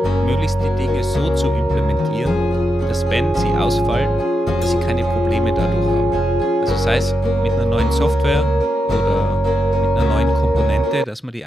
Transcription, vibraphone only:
X:1
M:4/4
L:1/16
Q:1/4=108
K:F#
V:1 name="Vibraphone"
[Aca] a2 c a A c a A c a2 c a A c | G c2 G c g G2 g G c g G c g G | c g2 c g G c g G c g G c g G c | A c2 A c a A2 a A c a A c a A |
c a2 c a A c a A c a A c a A c |]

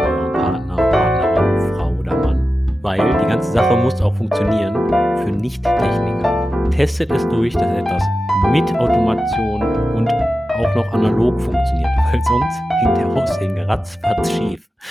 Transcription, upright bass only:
X:1
M:3/4
L:1/8
Q:"Swing" 1/4=136
K:Gmix
V:1 name="Upright bass" clef=bass
D,,2 B,,,2 A,,, z | G,,,2 B,,,2 C,,2 | D,,2 E,,2 ^F,,2 | G,,2 F,,2 D,,2 |
B,,,2 A,,,2 C,,2 | D,,2 E,,2 F,,2 | G,,2 E,,2 D,,2 | C,,2 _B,,,2 D,,2 |
G,,,2 B,,,2 C,,2 | D,,2 E,,2 F,,2 | G,,2 F,,2 E,, z |]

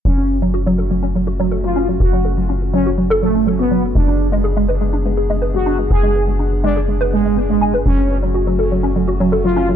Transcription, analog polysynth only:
X:1
M:4/4
L:1/16
Q:1/4=123
K:F#m
V:1 name="Analog polysynth"
C3 z8 z2 ^E2 z | F3 z3 C z3 A,2 z B,2 z | D3 z8 z2 F2 z | G3 z3 D z3 G,2 z G,2 z |
C3 z8 z2 ^E2 z |]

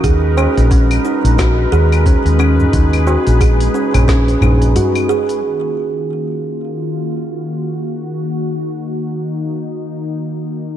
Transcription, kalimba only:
X:1
M:4/4
L:1/16
Q:"Swing 16ths" 1/4=89
K:Ebm
V:1 name="Kalimba"
A z D z D2 E z G2 A z D z D2 | E z G2 A z D z D2 E z G2 A z | z16 | z16 |]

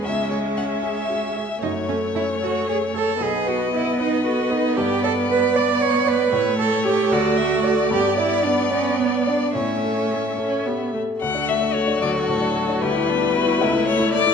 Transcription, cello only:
X:1
M:6/8
L:1/8
Q:3/8=76
K:Bmix
V:1 name="Cello"
C4- C z | D C E F G A | G F E D F D | [K:D] G A B d c B- |
B A G F3 | G E D C B, D | C3 z3 | z3 F3 |
G D F E3 |]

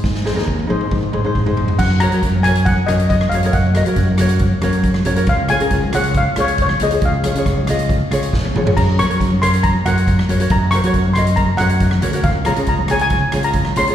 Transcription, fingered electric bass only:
X:1
M:4/4
L:1/16
Q:1/4=138
K:Gblyd
V:1 name="Fingered electric bass" clef=bass
A,,3 E,,3 A,,2 A,,3 A,,2 A,,3 | G,,3 G, G,,6 G,,4 G,,2 | G,,3 G, G,,6 G,,4 G,,2 | D,,3 D, D,,6 D,,4 D,,2 |
D,,3 D, D,,6 D,,2 B,,,2 A,,,2 | G,,3 G, G,,6 G,,4 G,,2 | G,,3 G, G,,6 G,,4 =D,,2 | D,,3 D, D,,6 D,,4 D,,2 |]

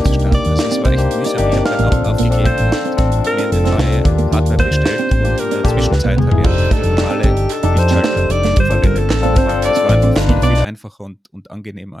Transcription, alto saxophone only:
X:1
M:4/4
L:1/16
Q:1/4=113
K:Fmix
V:1 name="Alto saxophone"
z2 d4 c3 d3 f3 z | z2 c4 z2 B2 A4 z2 | z2 c6 B2 A2 _c2 _A2 | c2 A4 G2 A2 c4 d2 |
c2 B A3 c2 d4 z2 d2 |]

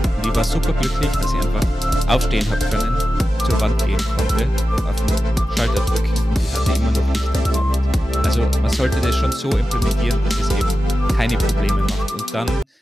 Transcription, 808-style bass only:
X:1
M:4/4
L:1/16
Q:"Swing 16ths" 1/4=152
K:C
V:1 name="808-style bass" clef=bass
D,,,3 D,,,6- D,,, D,,, D,,,4- D,,, | D,,,3 D,,,6- D,,, D,,, D,,,4- D,,, | A,,,3 A,,,6- A,,, A,,, A,,,4- A,,, | A,,,3 A,,,6- A,,, A,,, A,,,4- A,,, |
C,,3 C,,6- C,, C,, C,,4- C,, | z3 C,,6- C,, C,, C,,3 z2 | G,,,3 G,,,6- G,,, G,,, G,,,4- G,,, | z3 G,,,6- G,,, z4 G,,,2 |]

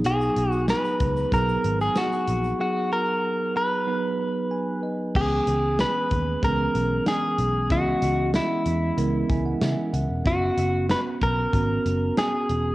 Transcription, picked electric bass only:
X:1
M:4/4
L:1/16
Q:1/4=94
K:C#dor
V:1 name="Picked electric bass" clef=bass
B,,,2 B,,,3 z C,,2 B,,,2 G,,,2 z2 A,,,2 | z16 | C,,2 C,,3 z D,,2 C,,2 B,,,2 z2 B,,,2 | C,,2 C,,3 z E,,2 C,,2 C,,2 C, z C,, E,,, |
F,,,2 F,,,3 z B,,,2 G,,,2 F,,,2 z2 E,,,2 |]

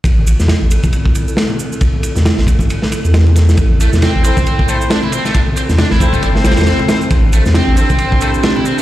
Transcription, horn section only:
X:1
M:4/4
L:1/16
Q:"Swing 16ths" 1/4=136
K:Am
V:1 name="Horn section"
z16 | z16 | z6 [CEAc] z3 [CEAc]2 z4 | z6 [CEAc]3 [CEAc] [CEAc]4 [CEAc] z |
z6 [CEAc] z3 [CEAc]2 z4 |]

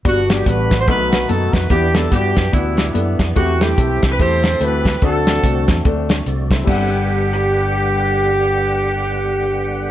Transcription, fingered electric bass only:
X:1
M:4/4
L:1/8
Q:"Swing" 1/4=145
K:G
V:1 name="Fingered electric bass" clef=bass
G,,,2 A,,,2 B,,,2 F,, =F,, | E,,2 G,, F,, D,,2 F,, =F,, | E,,2 B,,, C,, E,,2 D,,2 | D,,2 C,, E,, D,,2 C,,2 |
G,,,8- | G,,,8 |]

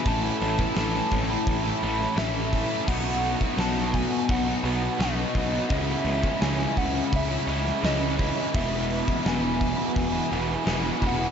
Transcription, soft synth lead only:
X:1
M:4/4
L:1/8
Q:1/4=85
K:E
V:1 name="Soft synth lead"
a2 a4 e2 | f2 a g f2 d2 | e2 g f e2 d2 | e2 g2 g3 f |]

